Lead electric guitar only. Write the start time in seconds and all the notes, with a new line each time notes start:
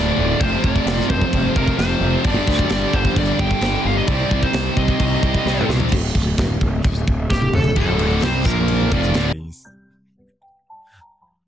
Already playing: D5
0.40 C5
0.63 D5
1.10 C5
1.56 A#4
1.77 C5
2.25 D5
2.71 D5
2.94 C5
3.17 D5
3.40 G5
3.87 F5
3.98 D#5
4.08 D5
4.43 C5
4.77 D#5
7.30 G4
7.55 A4
7.77 A4
8.23 C5
8.46 A#4
8.93 D5